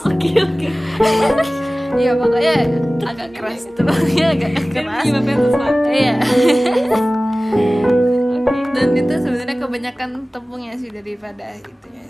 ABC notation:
X:1
M:4/4
L:1/16
Q:"Swing 16ths" 1/4=96
K:F#m
V:1 name="Upright piano"
z6 [A,A]2 [Cc]4 [B,B]2 [_B,_B]2- | [_B,_B]12- [B,B]2 z2 | z2 [B,B] [Cc] [Dd]4 [B,B]4 [A,A]4 | [G,G]2 [B,B]4 [Cc]2 B6 z2 |]
V:2 name="Upright piano" clef=bass
[F,,E,F,]16 | [C,E,B,]2 z6 [F,,E,^A,]6 z2 | [B,,A,D]2 z4 [B,,A,D]2 z8 | [G,,F,B,]2 z6 [=G,,=F,B,]2 z6 |]